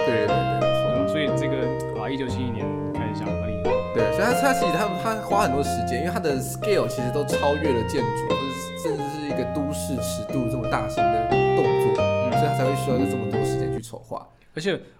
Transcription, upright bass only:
Already playing: G2
0.29 C2
0.96 G2
1.29 C2
2.29 G2
2.96 G2
3.29 F2
3.95 C2
4.29 F2
4.96 C2
5.30 F2
6.31 C2
6.98 C2
7.32 F2
7.98 C2
8.31 F2
8.95 C2
9.31 F2
10.30 C2
10.97 C2
11.31 C2
11.99 G2
12.32 C2
12.98 G2
13.33 C2

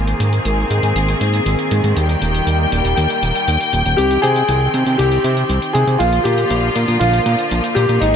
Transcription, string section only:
Already playing: D#3 A#3 C4 G#4
1.96 G3 A#3 G5
3.98 D#3 C4
6.00 D3 F3 A#3 F4
8.02 D#3 C4 G#4

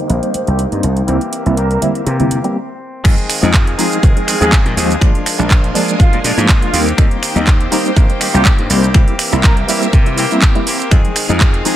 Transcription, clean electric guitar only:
Already playing: C4 G4
0.08 D#3 A#3
0.12 C4 G4
1.07 E3 A#3 C4 G4
1.56 E3 A#3 C4 G4
2.04 E3 A#3
2.09 C4 G4
3.04 D#3 G#3 C4 G#4
3.42 G#3 C4 G#4
3.53 D#3 G#3 C4 G#4
3.78 D#3 G#3 C4 G#4
4.02 D#3 G#3 C4 G#4
4.27 D#3 G#3 C4 G#4
4.51 D#3 C4 G#4
4.76 D#3 G#3 C4 G#4
4.89 G#3 C4 G#4
5.01 F3 G#3 D4 F4
5.38 G#3 D4 F4
5.50 F3 G#3 D4 F4
5.74 F3 G#3 D4 F4
5.99 F3 G#3 D4 F4
6.23 F3 G#3 D4 F4
6.37 G#3 D4 F4
6.48 F3 G#3 D4 F4
6.72 D#3 A#3 C4 G4
6.86 A#3 C4 G4
6.97 D#3 A#3 C4 G4
7.35 A#3 C4 G4
7.47 D#3 A#3 C4 G4
7.71 D#3 A#3 C4 G4
7.84 A#3 C4 G4
7.95 D#3 A#3 C4 G4
8.20 D#3 A#3 C4 G4
8.45 D#3 A#3 C4 G4
8.69 D#3 A#3 C4 G4
8.82 A#3 C4 G4
8.94 E3 A#3 C4 G4
9.32 A#3 C4 G4
9.43 E3 A#3 C4 G4
9.68 E3 A#3 C4 G4
9.81 A#3 C4 G4
9.92 E3 A#3 C4 G4
10.17 E3 A#3 C4 G4
10.42 E3 C4
10.66 E3 A#3 C4 G4
10.79 A#3 C4 G4
10.91 D#3 G#3 C4 G#4
11.28 G#3 C4 G#4
11.40 D#3 G#3 C4 G#4
11.64 D#3 G#3 C4 G#4

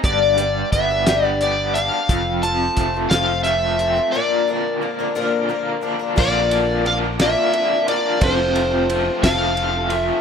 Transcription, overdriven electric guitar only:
0.03 G2
0.37 G3
0.72 B3
1.06 G4
1.41 B3
1.75 D4
2.09 F2
2.44 F3
2.78 A3
3.12 F4
3.45 A3
3.79 C4
4.14 A#2
4.48 D3
4.82 A#3
5.15 F4
5.50 A#3
5.83 D4
6.16 A#2 D3 A#3 D4 F4
6.51 A#3 D4 F4
6.85 D3 A#3 D4 F4
7.19 A#3 D4 F4
7.52 D3 A#3 D4 F4
7.87 A#3 D4 F4
8.20 F2 C3 F3 A3 C4 F4
8.55 F3 A3 C4 F4
8.90 F3 A3 C4 F4
9.23 F3 A3 C4 F4
9.57 F3 A3 C4 F4
9.90 F3 A3 C4 F4

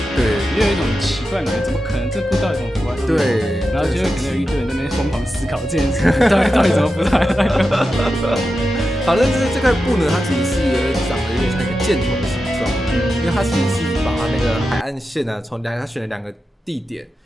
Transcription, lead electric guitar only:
1.05 G#4
1.26 A#4
1.48 C5
1.69 C#5
2.13 C5
2.56 A#4
2.77 G#4
2.99 G4
3.21 G#4
3.42 C#5
3.63 C5
3.84 A#4
4.06 G#4
4.48 A#4
4.69 B4
5.14 D#5
5.56 C#5
6.00 C5
6.21 A#4
6.43 C5
7.94 G#4
8.14 A#4
8.59 C#5
9.01 C5
9.46 A#4
9.67 G#4
9.89 G4
10.08 G#4
10.31 C#5
10.53 C5
10.74 A#4
10.96 G#4
11.16 G#4
11.39 B4
11.60 C#5
12.25 D#5
12.47 E5
12.68 C#5
12.89 C5
13.11 A#4
13.33 A#4

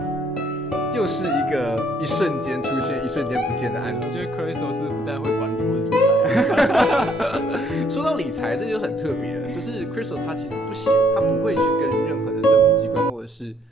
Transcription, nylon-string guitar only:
Already playing: F#5
0.36 E5
0.72 D5
1.24 F#5
1.78 D5
2.11 D5
2.64 E5
3.16 D5
3.35 G#5
4.55 G#4
5.24 A4
5.92 C#5
6.81 B4
6.98 A4
7.33 G#4
10.16 F#4
10.51 A4
10.86 C#5
11.56 B4
11.92 A4
12.44 C#5
12.96 B4

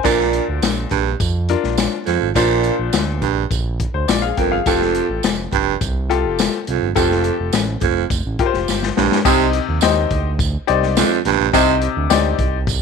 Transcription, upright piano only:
Already playing: C5 G#5
0.04 A#2 D4 F4 A#4
1.50 D4 F4 A#4
2.36 A#2 D4 F4 C5
3.94 C5
4.08 F4 D5
4.22 G#4 F5
4.37 A#4 G5
4.52 G#4 F5
4.67 F4 G4 A4
6.10 F4 G4 A4
6.95 F4 G4 A4
8.39 F4 G4 A#4
8.46 C5
9.25 C3 D#4 G4 C5 D#5
9.82 D#4 G4 C5 D#5
10.67 D#4 G4 C5 D5
11.53 C3 D#4 G4 C5 D#5
12.10 D#4 G4 C5 D5

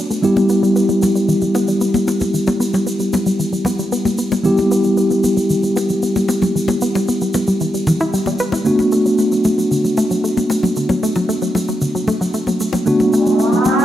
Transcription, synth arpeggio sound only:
0.10 A3
0.23 E3
0.37 G3
0.50 B3
0.63 G3
0.76 B3
0.89 G3
1.02 B3
1.16 G3
1.28 E3
1.42 G3
1.55 B3
1.68 G3
1.81 B3
1.95 G3
2.08 B3
2.21 G3
2.34 E3
2.47 G3
2.60 B3
2.74 G3
2.87 B3
3.00 G3
3.13 B3
3.26 G3
3.39 E3
3.53 G3
3.66 B3
3.79 G3
3.92 B3
4.06 G3
4.19 B3
4.32 G3
4.45 E3
4.58 G3
4.71 B3
4.85 G3
4.97 B3
5.11 G3
5.24 B3
5.37 G3
5.50 E3
5.64 G3
5.76 B3
5.90 G3
6.03 B3
6.16 G3
6.29 B3
6.43 G3
6.55 E3
6.69 G3
6.82 B3
6.95 G3
7.09 B3
7.22 G3
7.35 B3
7.48 G3
7.61 E3
7.74 G3
7.87 E3
8.01 E4
8.14 G3
8.27 G3
8.40 B4
8.53 E4
8.66 D3
8.79 F#3
8.92 A3
9.06 F#3
9.19 A3
9.32 F#3
9.45 A3
9.58 F#3
9.71 D3
9.84 F#3
9.98 A3
10.11 F#3
10.24 A3
10.37 F#3
10.50 A3
10.63 F#3
10.77 D3
10.90 F#3
11.03 A3
11.16 F#3
11.29 A3
11.42 F#3
11.55 A3
11.69 F#3
11.82 D3
11.95 F#3
12.08 A3
12.21 F#3
12.34 A3
12.47 F#3
12.61 A3
12.74 F#3
12.87 D3
13.00 F#3
13.13 A3
13.26 F#3
13.40 A3
13.53 F#3
13.66 A3
13.79 F#3

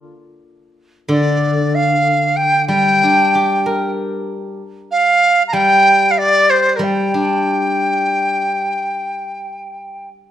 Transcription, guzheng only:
Already playing: F4
1.09 D3
2.68 G3
3.03 D4
3.35 G4
3.66 A#4
5.53 G3
6.79 G3
7.14 D4

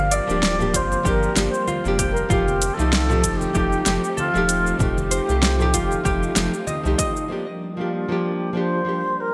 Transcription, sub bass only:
Already playing: G1
0.29 D1
0.74 G1
1.05 G1
1.37 G1
1.85 F1
2.30 F1
2.79 C2
3.24 F1
3.55 F1
3.87 F1
4.35 D#1
4.80 F1
5.29 C2
5.74 F1
6.05 F1
6.37 F1
6.85 C2

